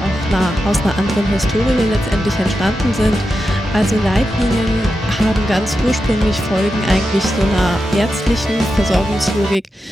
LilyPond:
<<
  \new Staff \with { instrumentName = "Lead electric guitar" } { \time 4/4 \key d \major \tempo 4 = 175 r1 | r1 | r1 | r1 |
r1 | <a' d''>8 <a' d''>8 <a' c''>8 <a' c''>8 <e' a'>8 <e' a'>8 a'4 | r8 e''8 a''8 e''8 a''8 fis''8 r8 b''8 | }
  \new Staff \with { instrumentName = "Distorted electric guitar" } { \clef bass \time 4/4 \key d \major <d a d'>8 <d a d'>8 <d a d'>8 <d a d'>8 <d a d'>8 <d a d'>8 <d a d'>8 <d a d'>8 | <a, e a>8 <a, e a>8 <a, e a>8 <a, e a>8 <a, e a>8 <a, e a>8 <a, e a>8 <a, e a>8 | <g, d g>8 <g, d g>8 <g, d g>8 <g, d g>8 <g, d g>8 <g, d g>8 <g, d g>8 <g, d g>8 | <a, e a>8 <a, e a>8 <a, e a>8 <a, e a>8 <a, e a>8 <a, e a>8 <a, e a>8 <d a d'>8 |
<d a d'>8 <d a d'>8 <d a d'>8 <d a d'>8 <d a d'>8 <d a d'>8 <d a d'>8 <d a d'>8 | <d a d'>2.~ <d a d'>8 <d a d'>8 | <d a d'>2.~ <d a d'>8 <d a d'>8 | }
  \new Staff \with { instrumentName = "Picked electric bass" } { \clef bass \time 4/4 \key d \major d,8 d,8 d,8 b,,8 d,8 d,8 d,8 gis,,8 | a,,8 a,,8 a,,8 a,,8 e,8 a,,8 g,,8 e,,8 | g,,8 g,,8 g,,8 e,,8 g,,8 g,,8 g,,8 g,,8 | a,,8 a,,8 a,,8 a,,8 e,8 a,,8 g,,8 d,8 |
d,8 d,8 d,8 b,,8 d,8 d,8 d,8 d,8 | d,4 d,8 d,8 d,8 d,8 d,4 | d,4 d,8 d,8 d,8 d,8 d,4 | }
  \new DrumStaff \with { instrumentName = "Drums" } \drummode { \time 4/4 tomfh8 tomfh16 bd16 <sn tomfh>8 <bd tomfh>8 <bd tomfh>8 tomfh8 <sn tomfh>8 tomfh8 | <bd tomfh>8 tomfh16 bd16 <sn tomfh>8 <bd tomfh>8 <bd tomfh>8 tomfh8 <sn tomfh>8 tomfh8 | <bd tomfh>8 tomfh16 bd16 <sn tomfh>8 <bd tomfh>8 <bd tomfh>8 tomfh8 <sn tomfh>8 tomfh8 | <bd tomfh>8 tomfh16 bd16 <sn tomfh>8 <bd tomfh>8 <bd tomfh>8 tomfh8 <sn tomfh>8 <bd tomfh>8 |
tomfh8 tomfh16 bd16 <sn tomfh>8 <bd tomfh>8 <bd tomfh>8 tomfh8 sn8 tomfh8 | <cymc bd>4 <hho sn>8 bd8 <hho bd>4 <hho sn>4 | <hho bd>4 <hho sn>8 bd8 <hho bd>4 <hho sn>4 | }
>>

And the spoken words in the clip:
auch na, aus einer anderen Historie letztendlich entstanden sind. Also Leitlinien haben ganz ursprünglich Folgen eigentlich so einer ärztlichen Versorgungslogik,